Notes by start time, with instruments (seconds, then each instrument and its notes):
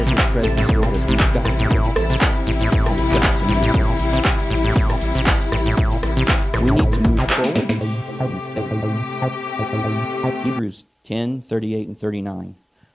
Already playing: analog synth bass A1, string section C3 G3 E4
0.07 acid bass C3, snare, closed hi-hat, cabasa
0.18 kick, snare, clap, closed hi-hat, cabasa, shaker
0.32 closed hi-hat, cabasa
0.43 analog synth bass A1, acid bass A2, synth pluck A4, open hi-hat, shaker
0.57 acid bass A2, synth pluck A4, snare, closed hi-hat, cabasa
0.69 acid bass A2, kick, closed hi-hat, cabasa, shaker
0.83 acid bass A#2, cross-stick, snare, cabasa
0.94 analog synth bass A1, open hi-hat, shaker
1.08 analog synth bass A1, acid bass C3, closed hi-hat, cabasa
1.19 kick, snare, clap, closed hi-hat, cabasa, shaker
1.33 closed hi-hat, cabasa
1.45 analog synth bass A1, acid bass A2, cross-stick, open hi-hat, shaker
1.59 acid bass A2, closed hi-hat, cabasa
1.71 acid bass A2, kick, closed hi-hat, cabasa, shaker
1.85 acid bass A#2, closed hi-hat, cabasa
1.96 analog synth bass A1, synth pluck A4, cross-stick, open hi-hat, shaker
2.10 acid bass C3, synth pluck A4, closed hi-hat, cabasa
2.21 kick, snare, clap, closed hi-hat, cabasa, shaker
2.35 closed hi-hat, cabasa
2.47 analog synth bass A1, acid bass A2, open hi-hat, shaker
2.61 acid bass A2, closed hi-hat, cabasa
2.71 acid bass A2, kick, closed hi-hat, cabasa, shaker
2.86 acid bass A#2, cross-stick, cabasa
2.98 analog synth bass A1, open hi-hat, shaker
3.12 analog synth bass A1, acid bass C3, clap, closed hi-hat, cabasa
3.23 kick, snare, clap, closed hi-hat, cabasa, shaker
3.37 closed hi-hat, cabasa
3.48 analog synth bass A1, acid bass A2, snare, open hi-hat, shaker
3.63 acid bass A2, closed hi-hat, cabasa
3.74 acid bass A2, kick, closed hi-hat, cabasa, shaker
3.88 acid bass A#2, closed hi-hat, cabasa
3.99 analog synth bass A1, open hi-hat
4.13 acid bass C3, snare, closed hi-hat, cabasa
4.25 kick, snare, clap, closed hi-hat, cabasa, shaker
4.39 closed hi-hat, cabasa
4.50 analog synth bass A1, acid bass A2, open hi-hat, shaker
4.64 acid bass A2, closed hi-hat, cabasa
4.76 kick, closed hi-hat, open hi-hat, cabasa
4.89 acid bass A#2, cross-stick, cabasa, shaker
5.01 analog synth bass A1, open hi-hat
5.15 analog synth bass A1, acid bass C3, closed hi-hat, open hi-hat, cabasa
5.27 kick, snare, clap, closed hi-hat, cabasa, shaker
5.40 closed hi-hat, cabasa
5.51 analog synth bass A1, acid bass A2, cross-stick, open hi-hat, shaker
5.66 acid bass A2, closed hi-hat, cabasa
5.77 acid bass A2, kick, closed hi-hat, cabasa, shaker
5.91 acid bass A#2, closed hi-hat, cabasa
6.03 analog synth bass A1, cross-stick, open hi-hat, shaker
6.17 acid bass C3, closed hi-hat, cabasa
6.28 kick, snare, clap, closed hi-hat, cabasa, shaker
6.42 closed hi-hat, cabasa
6.53 analog synth bass A1, acid bass A2, cross-stick, open hi-hat, shaker
6.68 acid bass A2, closed hi-hat, cabasa
6.79 acid bass A2, kick, closed hi-hat, cabasa, shaker
6.93 acid bass A#2, cross-stick, closed hi-hat, cabasa
7.04 analog synth bass A1, kick, open hi-hat, shaker
7.18 analog synth bass A1, acid bass C3, clap, closed hi-hat, cabasa
7.29 snare, clap, closed hi-hat, cabasa, shaker
7.44 snare, closed hi-hat, cabasa
7.55 acid bass A2, snare, open hi-hat
7.69 acid bass A2, snare, closed hi-hat, cabasa
7.81 acid bass A2, string section C3 A3 G4, crash
7.95 acid bass A#2
8.20 acid bass C3
8.57 acid bass A2
8.71 acid bass A2
8.82 acid bass A2
8.96 acid bass A#2
9.22 acid bass C3
9.59 acid bass A2
9.73 acid bass A2
9.84 acid bass A2
9.98 acid bass A#2
10.23 acid bass C3